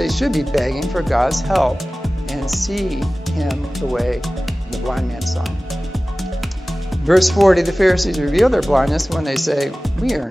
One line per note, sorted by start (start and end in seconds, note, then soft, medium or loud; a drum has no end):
0.00 9.85 B3 medium
0.00 9.85 A4 medium
0.00 9.85 E5 medium
0.00 2.69 A5 medium
0.09 0.40 E1 loud
0.09 0.13 E3 loud
0.09 kick loud
0.09 cowbell medium
0.09 maracas medium
0.09 shaker medium
0.22 low bongo soft
0.22 maracas soft
0.34 0.37 E3 medium
0.34 closed hi-hat medium
0.34 shaker medium
0.34 maracas medium
0.47 0.77 E1 medium
0.47 high bongo medium
0.47 maracas soft
0.57 finger snap medium
0.57 kick loud
0.57 snare loud
0.57 low bongo soft
0.57 maracas medium
0.57 shaker medium
0.71 cowbell medium
0.71 maracas soft
0.82 1.13 E1 medium
0.82 0.84 F#3 medium
0.82 closed hi-hat medium
0.82 low conga medium
0.82 maracas medium
0.82 shaker medium
0.96 low bongo soft
0.96 maracas soft
1.07 kick loud
1.07 shaker medium
1.07 maracas soft
1.20 maracas soft
1.31 1.62 E1 loud
1.31 1.35 E3 medium
1.31 closed hi-hat medium
1.31 cowbell medium
1.31 low bongo soft
1.31 low conga medium
1.31 shaker medium
1.31 maracas loud
1.44 1.49 D3 medium
1.44 maracas soft
1.56 1.59 E3 medium
1.56 finger snap medium
1.56 kick loud
1.56 snare loud
1.56 shaker medium
1.56 maracas medium
1.69 1.76 E2 medium
1.69 low bongo soft
1.69 maracas soft
1.80 1.82 E3 medium
1.80 closed hi-hat medium
1.80 high bongo medium
1.80 shaker medium
1.80 maracas medium
1.93 cowbell medium
1.93 maracas soft
2.04 2.35 E1 loud
2.04 2.08 E3 medium
2.04 kick loud
2.04 maracas soft
2.04 shaker medium
2.18 low bongo soft
2.18 maracas soft
2.29 closed hi-hat medium
2.29 maracas medium
2.29 shaker medium
2.42 2.72 E1 medium
2.42 cowbell medium
2.42 high bongo medium
2.42 maracas soft
2.53 2.55 F#3 medium
2.53 finger snap medium
2.53 kick loud
2.53 snare loud
2.53 low bongo soft
2.53 shaker medium
2.53 maracas medium
2.66 9.88 F#5 medium
2.66 maracas soft
2.77 3.08 E1 medium
2.77 closed hi-hat medium
2.77 maracas medium
2.77 shaker medium
2.90 low bongo soft
2.90 maracas soft
3.02 3.05 E3 loud
3.02 kick loud
3.02 open hi-hat medium
3.02 cowbell medium
3.02 maracas medium
3.15 maracas soft
3.26 3.65 E2 loud
3.26 3.30 E3 medium
3.26 closed hi-hat medium
3.26 low bongo soft
3.26 low conga medium
3.26 maracas medium
3.26 shaker medium
3.39 maracas soft
3.50 finger snap medium
3.50 kick loud
3.50 snare loud
3.50 maracas medium
3.50 shaker medium
3.64 3.94 E1 medium
3.64 snare soft
3.64 cowbell medium
3.64 high bongo medium
3.64 low bongo soft
3.64 maracas soft
3.75 3.77 F#3 medium
3.75 closed hi-hat medium
3.75 maracas loud
3.75 shaker medium
3.89 maracas soft
3.99 4.30 E1 loud
3.99 kick loud
3.99 low bongo soft
3.99 maracas medium
3.99 shaker medium
4.13 maracas soft
4.23 4.27 E3 loud
4.23 closed hi-hat medium
4.23 cowbell medium
4.23 maracas medium
4.23 shaker medium
4.37 4.67 E1 medium
4.37 high bongo medium
4.37 low bongo soft
4.37 maracas soft
4.48 4.52 E3 medium
4.48 finger snap medium
4.48 kick loud
4.48 snare loud
4.48 maracas soft
4.48 shaker medium
4.61 maracas soft
4.73 5.04 E1 medium
4.73 closed hi-hat medium
4.73 low bongo soft
4.73 low conga medium
4.73 shaker medium
4.73 maracas medium
4.85 cowbell medium
4.85 maracas soft
4.97 4.99 F#3 medium
4.97 kick loud
4.97 shaker medium
4.97 maracas medium
5.10 low bongo soft
5.10 maracas soft
5.21 5.60 E2 loud
5.21 closed hi-hat medium
5.21 low conga medium
5.21 shaker medium
5.21 maracas medium
5.35 maracas soft
5.46 5.49 E3 loud
5.46 finger snap medium
5.46 kick loud
5.46 snare loud
5.46 cowbell medium
5.46 low bongo soft
5.46 maracas medium
5.46 shaker medium
5.59 5.89 E1 medium
5.59 maracas soft
5.70 5.74 E3 medium
5.70 closed hi-hat medium
5.70 high bongo medium
5.70 shaker medium
5.70 maracas medium
5.84 low bongo soft
5.84 maracas soft
5.94 6.26 E1 loud
5.94 kick loud
5.94 maracas soft
5.94 shaker medium
6.07 cowbell medium
6.07 maracas soft
6.19 6.21 F#3 medium
6.19 closed hi-hat medium
6.19 low bongo soft
6.19 shaker medium
6.19 maracas medium
6.32 6.62 E1 medium
6.32 high bongo medium
6.32 maracas soft
6.43 finger snap medium
6.43 kick loud
6.43 snare loud
6.43 shaker medium
6.43 maracas soft
6.56 low bongo soft
6.56 maracas soft
6.68 6.99 E1 medium
6.68 6.71 E3 loud
6.68 closed hi-hat medium
6.68 open hi-hat medium
6.68 cowbell medium
6.68 maracas medium
6.82 maracas soft
6.92 6.96 E3 medium
6.92 kick loud
6.92 low bongo soft
6.92 maracas soft
6.92 shaker medium
7.05 maracas soft
7.17 7.56 E2 loud
7.17 snare loud
7.17 closed hi-hat medium
7.17 low conga medium
7.17 shaker medium
7.17 maracas medium
7.30 snare soft
7.30 cowbell medium
7.30 low bongo soft
7.30 maracas soft
7.41 7.43 F#3 medium
7.41 finger snap medium
7.41 kick loud
7.41 snare loud
7.41 maracas medium
7.41 shaker medium
7.54 7.84 E1 medium
7.54 snare soft
7.54 high bongo medium
7.54 maracas soft
7.65 closed hi-hat medium
7.65 low bongo soft
7.65 shaker medium
7.65 maracas medium
7.79 maracas soft
7.89 8.21 E1 loud
7.89 7.93 E3 loud
7.89 kick loud
7.89 cowbell medium
7.89 maracas medium
7.89 shaker medium
8.02 low bongo soft
8.02 maracas soft
8.14 8.18 E3 medium
8.14 closed hi-hat medium
8.14 maracas medium
8.14 shaker medium
8.27 8.57 E1 medium
8.27 high bongo medium
8.27 maracas soft
8.38 finger snap medium
8.38 kick loud
8.38 snare loud
8.38 low bongo soft
8.38 maracas soft
8.38 shaker medium
8.52 cowbell medium
8.52 maracas soft
8.62 8.94 E1 medium
8.62 8.65 F#3 medium
8.62 closed hi-hat medium
8.62 low conga medium
8.62 maracas medium
8.62 shaker medium
8.76 low bongo soft
8.76 maracas soft
8.87 kick loud
8.87 snare loud
8.87 shaker medium
8.87 maracas medium
9.01 snare loud
9.01 shaker medium
9.01 maracas soft
9.12 9.21 E2 loud
9.12 9.14 D3 medium
9.12 closed hi-hat medium
9.12 cowbell medium
9.12 low bongo soft
9.12 low conga medium
9.12 shaker medium
9.12 maracas medium
9.25 maracas soft
9.36 9.38 E3 medium
9.36 finger snap medium
9.36 open hi-hat medium
9.36 maracas medium
9.49 low bongo soft
9.49 maracas soft
9.61 closed hi-hat medium
9.61 high bongo medium
9.61 shaker medium
9.61 maracas medium
9.73 cowbell medium
9.73 maracas soft
9.85 10.16 E1 loud
9.85 kick loud
9.85 maracas medium
9.85 shaker medium
9.98 10.02 E3 medium
9.98 low bongo soft
9.98 maracas soft
10.09 closed hi-hat medium
10.09 high bongo soft
10.09 maracas medium
10.09 shaker medium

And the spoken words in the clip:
they should be begging for God's help and see him the way the blind man saw him. Verse 40 the Pharisees reveal their blindness when they say, We are